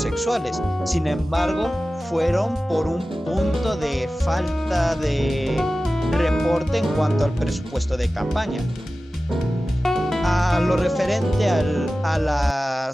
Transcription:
0.08 upright bass D#2, tenor saxophone A#4, open hi-hat
0.28 tenor saxophone F#4
0.36 closed hi-hat
0.52 grand piano F3 A#3 D#4 G#4 C5, open hi-hat
0.63 upright bass F#2, open hi-hat
0.79 grand piano F#3 C4 F4 A#4 C#5
0.91 upright bass E2, closed hi-hat
1.06 grand piano F3 A#3 D#4 G#4 D#5, open hi-hat
1.19 upright bass D#2, open hi-hat
1.35 tenor saxophone D#4, kick, ride
1.46 grand piano F3 A#3 D#4 G#4 C5
1.62 upright bass C#2, tenor saxophone C4, open hi-hat
1.73 upright bass F2, open hi-hat
2.00 tenor saxophone A#3, closed hi-hat
2.17 open hi-hat
2.21 tenor saxophone C4
2.27 upright bass G#2, open hi-hat
2.55 upright bass G2, closed hi-hat
2.70 grand piano G#3 C4 E4 F#4 B4, snare
2.83 upright bass E2
2.99 snare
3.09 grand piano G#3 C4 E4 F#4 D5, snare
3.26 tenor saxophone D4, mid tom
3.37 upright bass C#2, grand piano E3 A#3 D#4 G#4 C#5, tenor saxophone C#4, kick, crash
3.53 tenor saxophone B3, snare, ride
3.65 upright bass D#2, hi-hat pedal
3.81 tenor saxophone A#3, muted upright bass stroke, ride
3.92 upright bass E2, tenor saxophone B3, ride
4.20 upright bass D#2, tenor saxophone C#4, hi-hat pedal, ride
4.37 tenor saxophone D#4, ride
4.47 upright bass C#2, ride
4.56 snare
4.65 snare
4.75 upright bass B1, hi-hat pedal, ride
4.84 upright bass G#1
4.92 upright bass E1, snare, ride
5.02 upright bass A#1, snare, ride
5.18 grand piano C#3 F#3 B3 E4 A#4, kick
5.30 upright bass G#1, hi-hat pedal, ride
5.46 grand piano D#3 G#3 C#4 F#4 A#4, ride
5.57 upright bass C#2, tenor saxophone F#4, ride
5.85 upright bass A#1, tenor saxophone E4, hi-hat pedal, ride
6.01 grand piano C#3 F#3 B3 E4 G#4, snare, ride
6.12 upright bass C#2, tenor saxophone D#4, snare, ride
6.27 grand piano E3 A#3 D#4 G#4 B4, kick
6.40 upright bass D#2, hi-hat pedal, ride
6.56 ride
6.66 upright bass F#2, tenor saxophone C#4, ride
6.82 grand piano D#3 G#3 C#4 F#4 A#4, tenor saxophone D#4, snare, ride
6.94 upright bass G#2, hi-hat pedal
7.09 grand piano C#3 F#3 B3 E4 G#4, ride
7.21 upright bass A#2, ride
7.36 grand piano E3 A#3 D#4 G#4 B4, kick, ride
7.48 upright bass F#2, hi-hat pedal, ride
7.64 muted upright bass stroke, snare
7.75 upright bass C#2, snare, ride
7.92 kick
8.03 upright bass E2, hi-hat pedal, ride
8.19 grand piano D#3 G#3 C#4 F#4 B4, muted upright bass stroke
8.31 upright bass D#2, ride
8.46 grand piano C#3 F#3 B3 E4 A#4, muted upright bass stroke
8.58 upright bass B1, hi-hat pedal, ride
8.68 snare
8.74 muted upright bass stroke, snare, ride
8.86 upright bass C#2, ride
9.13 upright bass D#2, hi-hat pedal, ride
9.29 grand piano C#3 F#3 B3 E4 A#4, snare
9.40 upright bass A#1, ride
9.67 upright bass B1, hi-hat pedal, ride
9.85 tenor saxophone F#4, ride
9.95 upright bass C#2, grand piano D#3 G#3 C#4 F#4 A#4, ride
10.11 tenor saxophone E4, snare, ride
10.22 upright bass G#1, hi-hat pedal
10.39 snare, ride
10.50 upright bass A#1, tenor saxophone D#4, ride
10.66 grand piano D#3 G#3 C#4 F#4 A#4
10.78 upright bass D#2, tenor saxophone C#4, hi-hat pedal, ride
10.94 tenor saxophone C4, snare
11.04 upright bass G2, ride
11.14 snare
11.20 grand piano F3 G#3 B3 D4 G4, tenor saxophone B3, snare, ride
11.32 upright bass G#2, hi-hat pedal, ride
11.47 grand piano F3 G#3 B3 D4 G4, ride
11.60 upright bass F2, ride
11.75 grand piano F3 G#3 B3 D4 G4
11.87 upright bass G2, tenor saxophone C4, hi-hat pedal, ride
12.15 upright bass C2, tenor saxophone D4, ride
12.42 upright bass D2, tenor saxophone D4, hi-hat pedal, ride

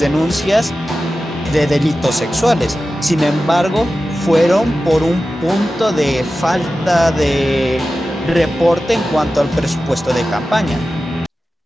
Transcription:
Already playing: picked electric bass F2, transistor combo organ D#4 G4 A#4 C5
0.00 distorted electric guitar C3 G3 C4, kick
0.14 distorted electric guitar G3 C4
0.28 distorted electric guitar E2 B2 E3, picked electric bass E2, transistor combo organ E4 B4 D5, kick, ride bell
0.57 distorted electric guitar E2 B2 E3, picked electric bass E2
0.87 distorted electric guitar E2 B2 E3, picked electric bass E2, snare, ride bell
1.15 distorted electric guitar E2 B2 E3
1.29 picked electric bass E2, distorted electric guitar B2 E3
1.45 kick, ride bell
1.58 distorted electric guitar B2 E3
1.73 distorted electric guitar E2 B2 E3
1.86 picked electric bass E2, distorted electric guitar B2 E3
2.01 picked electric bass D2, distorted electric guitar E2 B2 E3, snare, ride bell
2.17 picked electric bass A2
2.30 distorted electric guitar E2 B2 E3, kick
2.45 distorted electric guitar B2 E3, snare
2.59 distorted electric guitar G2 D3 G3, picked electric bass G2, transistor combo organ D4 A#4, kick, ride bell
2.88 distorted electric guitar G2 D3 G3, picked electric bass G2
3.17 distorted electric guitar G2 D3 G3, picked electric bass G2, snare, ride bell
3.34 snare
3.47 distorted electric guitar G2 D3 G3
3.61 picked electric bass G2, distorted electric guitar D3 G3
3.76 kick, ride bell
3.89 distorted electric guitar D3 G3
4.04 distorted electric guitar G2 D3 G3
4.19 picked electric bass G2, distorted electric guitar D3 G3
4.33 picked electric bass F2, distorted electric guitar G2 D3 G3, snare, ride bell
4.49 picked electric bass G2
4.61 distorted electric guitar G2 D3 G3, kick
4.76 distorted electric guitar D3 G3
4.89 picked electric bass B1, distorted electric guitar B2 F#3 B3, transistor combo organ D#4 F#4 B4 C#5, kick, ride bell
5.19 picked electric bass B1, distorted electric guitar B2 F#3 B3
5.48 picked electric bass B1, distorted electric guitar B2 F#3 B3, snare, ride bell
5.76 distorted electric guitar B2 F#3 B3
5.90 picked electric bass B1, distorted electric guitar F#3 B3
6.06 kick, snare
6.20 distorted electric guitar F#3 B3, snare
6.35 distorted electric guitar B2 F#3 B3, high tom
6.50 picked electric bass B1, distorted electric guitar B3, high tom
6.54 distorted electric guitar F#3
6.63 picked electric bass G#1, distorted electric guitar B2 F#3 B3, mid tom
6.78 picked electric bass B1, mid tom
6.92 distorted electric guitar B2 F#3 B3, floor tom
7.06 distorted electric guitar F#3 B3, floor tom
7.20 picked electric bass C2, distorted electric guitar C3 G3 C4, transistor combo organ G4 A#4 C5, kick, ride bell, crash
7.49 picked electric bass C2, distorted electric guitar C3 G3 C4
7.78 picked electric bass C2, distorted electric guitar C3 G3 C4, snare, ride bell
8.07 distorted electric guitar C3 G3 C4
8.21 picked electric bass C2, distorted electric guitar G3 C4
8.36 kick, ride bell
8.50 distorted electric guitar G3 C4
8.66 distorted electric guitar C3 G3 C4
8.80 picked electric bass C2, distorted electric guitar G3 C4
8.94 picked electric bass A#1, distorted electric guitar C3 G3 C4, snare, ride bell
9.09 picked electric bass D2
9.23 distorted electric guitar C3 G3 C4, kick
9.37 distorted electric guitar G3 C4, snare
9.51 picked electric bass E2, distorted electric guitar E2 B2 E3, transistor combo organ E4 B4 D5, kick, ride bell
9.81 distorted electric guitar E2 B2 E3, picked electric bass E2
10.09 picked electric bass E2, distorted electric guitar E2 B2 E3, snare, ride bell
10.38 distorted electric guitar E2 B2 E3
10.52 picked electric bass E2, distorted electric guitar B2 E3
10.67 kick, ride bell
10.82 distorted electric guitar B2 E3
10.96 distorted electric guitar E2 B2 E3
11.10 picked electric bass E2, distorted electric guitar B2 E3

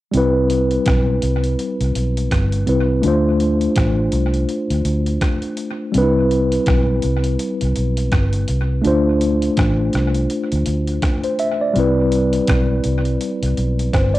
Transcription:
0.11 fingered electric bass C2, tine electric piano G3 C4, closed hi-hat
0.16 tine electric piano E4 B4
0.50 closed hi-hat
0.71 closed hi-hat
0.86 fingered electric bass B1, kick, cross-stick, closed hi-hat
1.22 fingered electric bass C2, closed hi-hat
1.44 closed hi-hat
1.59 closed hi-hat
1.80 fingered electric bass C2, closed hi-hat
1.95 fingered electric bass B1, closed hi-hat
2.17 closed hi-hat
2.31 fingered electric bass G1, kick, cross-stick, closed hi-hat
2.52 closed hi-hat
2.67 fingered electric bass C2, tine electric piano G3 C4 E4 B4, closed hi-hat
3.02 fingered electric bass D2, tine electric piano A3 D4, closed hi-hat
3.06 tine electric piano F4 C5
3.40 closed hi-hat
3.61 closed hi-hat
3.76 fingered electric bass A1, kick, cross-stick, closed hi-hat
4.12 fingered electric bass C2, closed hi-hat
4.34 closed hi-hat
4.49 closed hi-hat
4.70 fingered electric bass D2, closed hi-hat
4.85 fingered electric bass D2, closed hi-hat
5.06 closed hi-hat
5.21 kick, cross-stick, closed hi-hat
5.42 closed hi-hat
5.57 closed hi-hat
5.92 fingered electric bass C2, tine electric piano G3 C4, closed hi-hat
5.96 tine electric piano D4 B4
6.02 tine electric piano E4
6.31 closed hi-hat
6.52 closed hi-hat
6.66 fingered electric bass B1, kick, cross-stick, closed hi-hat
7.02 fingered electric bass C2, closed hi-hat
7.24 closed hi-hat
7.39 closed hi-hat
7.61 fingered electric bass C2, closed hi-hat
7.76 fingered electric bass B1, closed hi-hat
7.97 closed hi-hat
8.12 fingered electric bass G1, kick, cross-stick, closed hi-hat
8.33 closed hi-hat
8.48 fingered electric bass C2, closed hi-hat
8.82 fingered electric bass D2, tine electric piano A3 D4 F4, closed hi-hat
8.87 tine electric piano C5
9.21 closed hi-hat
9.42 closed hi-hat
9.57 fingered electric bass A1, kick, cross-stick, closed hi-hat
9.93 fingered electric bass C2, cross-stick, closed hi-hat
10.15 closed hi-hat
10.30 closed hi-hat
10.52 fingered electric bass D2, closed hi-hat
10.66 fingered electric bass D2, closed hi-hat
10.88 closed hi-hat
11.02 kick, cross-stick, closed hi-hat
11.24 tine electric piano C5, closed hi-hat
11.39 tine electric piano E5, closed hi-hat
11.61 tine electric piano D5
11.74 fingered electric bass C2, tine electric piano G3 C4 E4, closed hi-hat
11.80 tine electric piano B4
12.12 closed hi-hat
12.33 closed hi-hat
12.47 fingered electric bass B1, kick, cross-stick, closed hi-hat
12.84 fingered electric bass C2, closed hi-hat
13.05 closed hi-hat
13.21 closed hi-hat
13.43 fingered electric bass C2, closed hi-hat
13.57 fingered electric bass B1, closed hi-hat
13.79 closed hi-hat
13.93 fingered electric bass G1, tine electric piano C5, kick, cross-stick, closed hi-hat
14.14 tine electric piano D5, closed hi-hat

